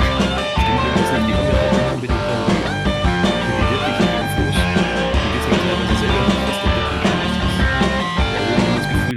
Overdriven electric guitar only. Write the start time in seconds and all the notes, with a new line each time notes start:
0.00 C3 G3 C4
0.39 muted overdriven electric guitar stroke
0.57 D2 A2 D3
0.95 F2 C3 F3
1.15 D2 A2
1.33 D2 A2
1.53 C3 G3 C4
1.92 muted overdriven electric guitar stroke
2.09 G2 D3 G3
2.47 A#2 F3 A#3
2.67 G2 D3
2.85 G2 D3
3.04 F3 C4 F4
3.23 A#2 F3 A#3
3.61 G2 D3 G3
3.98 A#2 F3 A#3
4.18 G2 D3
4.37 G2 D3
4.55 F3 C4 F4
4.75 A#2 F3 A#3
5.14 D2 A2 D3
5.51 F2 C3 F3
5.70 D2 A2
5.89 D2 A2
6.08 C3 G3 C4
6.46 muted overdriven electric guitar stroke
6.65 D2 A2 D3
7.03 F2 C3 F3
7.22 D2 A2
7.41 D2 A2
7.59 C3 G3 C4
7.98 muted overdriven electric guitar stroke
8.16 G2 D3 G3
8.55 A#2 F3 A#3
8.74 G2 D3
8.93 G2 D3